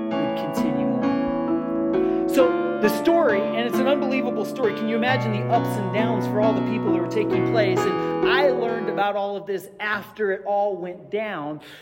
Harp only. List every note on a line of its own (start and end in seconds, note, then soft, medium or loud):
0.12 1.01 C#4 medium
0.57 3.67 B3 medium
1.02 2.89 C#4 medium
1.48 2.45 E4 medium
1.94 2.45 F#4 medium
2.39 3.72 F4 medium
2.83 5.59 D4 medium
3.73 6.25 F4 medium
5.53 6.41 C#4 medium
5.97 9.02 B3 medium
6.42 9.02 C#4 medium
6.87 9.02 E4 medium
7.31 8.22 F#4 medium
7.77 9.02 G#4 medium
8.22 9.02 F#4 medium